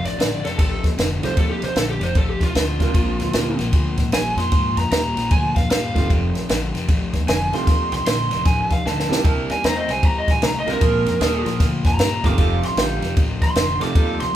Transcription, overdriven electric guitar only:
0.00 0.16 F2 medium
0.00 0.16 C3 medium
0.19 0.41 F2 medium
0.19 0.41 D3 medium
0.44 0.57 F2 medium
0.44 0.57 C3 medium
0.58 0.94 F2 medium
0.58 0.95 C3 medium
0.98 1.20 F2 medium
0.98 1.20 D3 loud
1.23 1.36 F2 medium
1.23 1.36 C3 medium
1.38 1.74 F2 medium
1.38 1.74 C3 medium
1.77 1.99 F2 medium
1.77 1.99 D3 medium
2.01 2.14 F2 medium
2.01 2.14 C3 medium
2.16 2.52 F2 medium
2.16 2.53 C3 medium
2.55 2.78 F2 medium
2.55 2.78 D3 loud
2.79 2.93 F2 medium
2.79 2.93 C3 medium
2.94 3.31 A#2 medium
2.94 3.31 F3 medium
3.34 3.57 A#2 medium
3.34 3.57 G3 medium
3.59 3.72 A#2 medium
3.59 3.72 F3 medium
3.73 4.10 A#2 medium
3.73 4.10 F3 medium
4.12 4.35 A#2 medium
4.12 4.36 G3 medium
4.38 4.51 A#2 medium
4.38 4.51 F3 medium
4.52 4.89 A#2 medium
4.52 4.89 F3 medium
4.92 5.14 A#2 medium
4.92 5.15 G3 medium
5.17 5.30 A#2 medium
5.17 5.30 F3 medium
5.31 5.67 A#2 medium
5.31 5.67 F3 medium
5.71 5.93 A#2 medium
5.71 5.93 G3 medium
5.96 6.08 A#2 medium
5.96 6.09 F3 medium
6.10 6.46 F2 medium
6.10 6.47 C3 medium
6.49 6.71 F2 medium
6.49 6.72 D3 medium
6.74 6.87 F2 medium
6.74 6.87 C3 medium
6.88 7.25 F2 medium
6.88 7.25 C3 medium
7.27 7.50 F2 medium
7.27 7.50 D3 medium
7.53 7.66 F2 medium
7.53 7.66 C3 medium
7.67 8.03 F2 medium
7.67 8.04 C3 medium
8.06 8.28 F2 medium
8.06 8.29 D3 medium
8.31 8.44 F2 medium
8.31 8.44 C3 medium
8.45 8.82 F2 medium
8.45 8.82 C3 medium
8.86 9.08 F2 medium
8.86 9.08 D3 medium
9.10 9.23 F2 medium
9.10 9.23 C3 medium
9.25 9.61 C3 medium
9.25 9.61 G3 medium
9.63 9.86 C3 medium
9.63 9.86 A3 medium
9.88 10.01 C3 medium
9.88 10.02 G3 medium
10.04 10.40 C3 medium
10.04 10.40 G3 medium
10.42 10.64 C3 medium
10.42 10.65 A3 medium
10.66 10.80 C3 medium
10.66 10.80 G3 medium
10.81 11.17 A#2 medium
10.81 11.18 F3 medium
11.21 11.43 A#2 medium
11.21 11.43 G3 medium
11.45 11.58 A#2 medium
11.45 11.58 F3 medium
11.60 11.96 A#2 medium
11.60 11.97 F3 medium
12.00 12.22 A#2 medium
12.00 12.22 G3 medium
12.24 12.37 A#2 medium
12.24 12.37 F3 medium
12.38 12.75 F2 medium
12.38 12.75 C3 medium
12.78 13.00 F2 medium
12.78 13.01 D3 medium
13.03 13.16 F2 medium
13.03 13.16 C3 medium
13.17 13.53 F2 medium
13.17 13.54 C3 loud
13.56 13.79 F2 medium
13.56 13.79 D3 medium
13.81 13.94 F2 medium
13.81 13.94 C3 medium
13.95 14.32 F2 medium
13.95 14.32 C3 medium

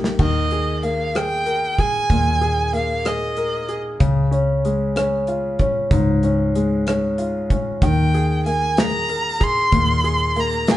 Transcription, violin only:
0.21 0.80 D#5 medium
0.85 1.18 F5 medium
1.16 1.81 G5 medium
1.80 2.75 G#5 medium
2.75 3.08 F5 medium
3.06 3.78 D#5 medium
7.84 8.43 G5 medium
8.47 8.80 G#5 medium
8.79 9.45 A#5 medium
9.43 10.41 C6 loud
10.40 10.73 A#5 medium
10.71 10.77 G#5 loud

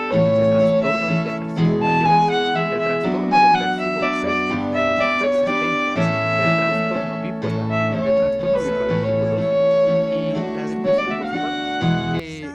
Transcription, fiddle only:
0.00 0.13 A4 medium
0.11 0.83 C#5 loud
0.83 1.29 E5 loud
1.82 2.07 A5 loud
2.05 2.29 G#5 loud
2.30 2.57 F#5 loud
2.56 2.79 E5 medium
2.80 3.02 E5 medium
3.32 3.56 G#5 loud
3.54 3.78 F#5 loud
3.80 4.04 E5 medium
4.02 4.26 D5 medium
4.27 4.49 D5 medium
4.74 5.02 E5 loud
5.01 5.25 D5 loud
5.24 5.49 C#5 medium
5.48 5.96 D5 loud
5.98 7.15 E5 loud
7.70 7.93 E5 medium
7.94 8.40 C#5 medium
8.44 8.57 C#5 medium
8.55 9.05 B4 medium
9.04 9.38 C#5 medium
9.40 10.34 C#5 loud
10.85 11.00 C#5 loud
10.98 11.13 D5 medium
11.11 11.21 E5 medium
11.24 12.17 F#5 medium

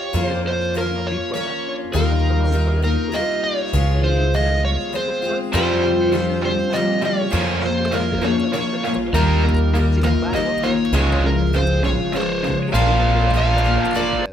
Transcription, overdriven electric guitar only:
5.52 5.81 F3 medium
5.52 5.82 G3 medium
5.52 5.82 C4 medium
5.84 6.11 F3 medium
5.84 6.11 G3 medium
6.13 6.40 F3 medium
6.13 6.40 G3 medium
6.42 6.70 F3 medium
6.42 6.70 G3 medium
6.72 7.00 F3 medium
6.72 7.00 G3 medium
7.01 7.30 F3 medium
7.01 7.30 G3 medium
7.31 7.61 F3 medium
7.31 7.61 A#3 medium
7.31 7.61 C#4 medium
7.62 7.90 F3 medium
7.62 7.90 A#3 medium
7.92 8.20 F3 medium
7.92 8.20 A#3 medium
8.22 8.50 F3 medium
8.22 8.50 A#3 medium
8.52 8.80 F3 medium
8.52 8.80 A#3 medium
8.83 9.11 F3 medium
8.83 9.11 A#3 medium
9.14 9.42 D#3 medium
9.14 9.43 A#3 medium
9.14 9.43 D#4 medium
9.43 9.71 D#3 medium
9.43 9.71 A#3 medium
9.74 10.01 D#3 medium
9.74 10.01 A#3 medium
10.04 10.31 D#3 medium
10.04 10.31 A#3 medium
10.33 10.61 D#3 medium
10.33 10.61 A#3 medium
10.64 10.91 D#3 medium
10.64 10.91 A#3 medium
10.94 11.22 C#3 medium
10.94 11.22 F3 medium
10.94 11.23 G#3 medium
11.23 11.51 C#3 medium
11.23 11.51 F3 medium
11.54 11.81 C#3 medium
11.54 11.82 F3 medium
11.83 12.11 C#3 medium
11.83 12.11 F3 medium
12.12 12.40 C#3 medium
12.12 12.41 F3 medium
12.43 12.71 C#3 medium
12.43 12.71 F3 medium
12.72 14.26 A#2 medium
12.72 14.26 F3 medium
12.72 14.26 A#3 medium
12.72 14.26 D4 medium
12.72 14.26 F4 medium

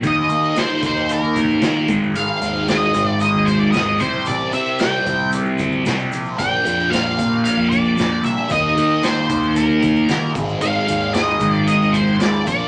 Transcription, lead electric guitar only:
0.07 0.60 D#5 medium
0.58 0.82 C5 medium
0.86 1.12 C5 medium
1.13 1.87 A#4 medium
2.16 2.65 F5 medium
2.69 3.09 D#5 medium
3.09 3.20 D5 medium
3.22 3.46 D#5 medium
3.46 3.59 C5 medium
3.59 3.71 D5 medium
3.72 4.00 D#5 medium
4.00 4.28 C5 medium
4.27 4.52 D5 medium
4.54 4.78 E5 medium
4.80 5.29 G5 medium
6.39 6.93 G5 medium
6.90 7.40 F5 medium
7.44 7.69 F5 medium
7.69 8.24 D5 medium
8.25 8.52 E5 medium
8.52 9.06 D#5 medium
9.03 9.56 C5 medium
9.56 10.32 A#4 medium
10.62 11.14 F5 loud
11.14 11.54 D#5 medium
11.54 11.67 D5 medium
11.68 11.95 D#5 medium
11.93 12.21 C5 medium
12.21 12.46 D5 medium
12.48 12.68 D5 medium

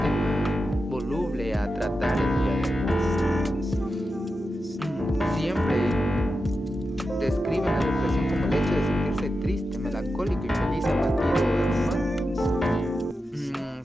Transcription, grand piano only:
0.05 0.53 G1 medium
0.61 0.67 A1 soft
1.81 1.90 A1 soft
2.03 2.14 A1 medium
2.17 2.77 C2 medium
2.88 3.35 F1 medium
3.44 3.49 A1 soft
4.99 5.07 A1 soft
5.20 5.32 A1 medium
5.55 5.67 F1 medium
5.70 6.17 G1 medium
6.26 6.31 A1 soft
7.46 7.54 A1 soft
7.67 7.79 A1 medium
7.80 8.41 C2 medium
8.52 9.00 G1 loud
9.08 9.13 A#1 soft
10.28 10.37 A#1 soft
10.49 10.61 A#1 medium
10.64 10.72 G1 soft
10.86 10.97 G1 medium
11.21 11.32 F1 medium
11.35 11.82 G1 medium
11.91 11.96 A1 soft
12.40 12.48 A1 soft
12.62 12.73 A1 medium

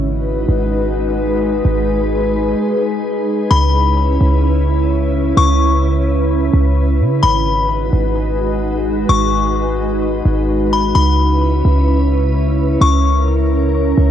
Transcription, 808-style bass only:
0.00 0.46 G#1 loud
0.49 1.61 G#1 loud
1.65 2.54 G#1 loud
3.51 4.18 C#2 loud
4.21 5.33 C#2 loud
5.37 6.49 C#2 loud
6.53 7.01 C#2 loud
7.00 7.22 C#3 loud
7.23 7.90 G#1 loud
7.93 9.05 G#1 loud
9.09 10.21 G#1 loud
10.26 10.93 G#1 loud
10.95 11.62 C#2 loud
11.65 12.77 C#2 loud
12.81 13.94 C#2 loud
13.98 14.10 C#2 loud

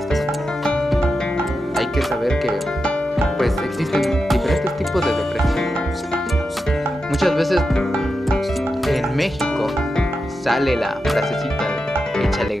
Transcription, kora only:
0.00 0.17 G2 medium
0.00 0.17 G3 medium
0.00 0.15 D4 medium
0.00 0.61 G4 medium
0.00 0.54 E5 medium
0.11 1.26 D3 medium
0.48 1.01 F4 medium
0.65 2.33 D4 medium
1.02 1.37 F4 medium
1.20 2.35 F3 medium
1.38 1.74 F4 medium
1.74 2.66 F4 medium
1.94 3.04 D5 medium
2.30 3.44 D3 medium
2.66 3.22 F4 medium
2.84 4.52 D4 medium
3.22 4.18 F4 medium
3.39 4.53 G2 medium
3.57 4.99 G4 medium
3.93 4.53 G3 medium
4.12 4.90 E5 medium
4.48 5.63 D3 medium
4.84 5.38 F4 medium
5.02 6.70 D4 medium
5.39 5.75 F4 medium
5.57 6.72 F3 medium
5.75 6.11 F4 medium
6.11 7.02 F4 medium
6.30 7.41 D5 medium
6.66 7.81 D3 medium
7.03 7.58 F4 medium
7.21 8.89 D4 medium
7.58 8.55 F4 medium
7.76 8.91 G2 medium
7.94 9.35 G4 medium
8.31 8.91 G3 medium
8.49 9.52 E5 medium
8.86 10.00 D3 medium
9.41 11.09 D4 medium
9.77 10.49 F4 medium
9.96 11.10 F3 medium
10.50 11.11 F4 medium
10.68 11.50 D5 medium
11.05 12.19 D3 medium
11.05 11.39 E5 medium
11.14 11.32 F5 medium
11.23 12.16 G5 medium
11.33 11.84 F5 medium
11.41 11.77 E5 medium
11.50 11.68 D5 medium
11.60 12.48 D4 medium
11.60 11.96 C5 medium
11.69 11.87 D5 medium
11.78 12.48 E5 medium
11.87 12.48 D5 medium
11.97 12.29 C5 medium
12.06 12.23 B4 medium
12.14 12.48 G2 medium
12.14 12.48 A4 medium
12.23 12.40 B4 medium
12.32 12.48 C5 medium
12.40 12.48 B4 medium

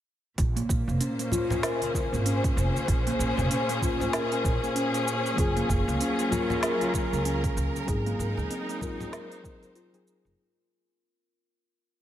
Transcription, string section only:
0.37 5.38 A#2 medium
0.47 6.39 A#3 medium
0.92 6.39 C5 medium
1.23 7.88 C#4 medium
1.43 8.89 G#4 medium
5.38 7.88 F#3 medium
5.69 7.88 F4 medium
6.52 10.38 A#4 medium
7.88 10.38 G#3 medium
8.03 10.38 D#4 medium
8.48 10.38 F#3 medium
9.03 10.38 C5 medium

